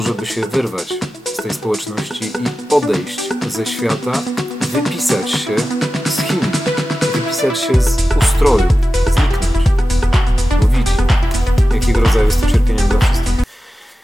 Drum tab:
HH |xxoxxxoxxxoxxxox|xxoxxxoxxxoxxxox|xxoxxxoxxxoxxxox|xxoxxxoxxxox----|
SH |xxxxxxxxxxxxx-xx|xxxxxxxxxxxxxxxx|xxxxxxxxxxxxx-xx|xxxxxxxxxxxx----|
CP |----------------|----------------|----------------|----------------|
SD |or-ro---o--ro---|or-ro---o--ro---|o-o-o-o-o-o-o-o-|oooooooooooo----|
BD |o---o---o---o---|o---o---o---o---|o---o---o---o---|o---o---o-------|

HH |xxoxxxoxxxoxxxox|xxoxxxoxxxoxxxox|xxoxxxoxxxoxxxox|
SH |xxxxxxxxxxxxx-xx|xxxxxxxxxxxxx-xx|xxxxxxxxxxxxx-xx|
CP |----x-------x---|----x----x--x---|----x-------x---|
SD |-r-r-------r----|-r-r-------r----|-r-r-------r----|
BD |o---o---o---o---|o---o---o---o---|o---o---o---o---|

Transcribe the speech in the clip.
żeby się wyrwać z tej społeczności i odejść ze świata, wypisać się z Chin, wypisać się z ustroju, zniknąć, bo widzi, jakiego rodzaju jest to cierpienie dla wszystkich.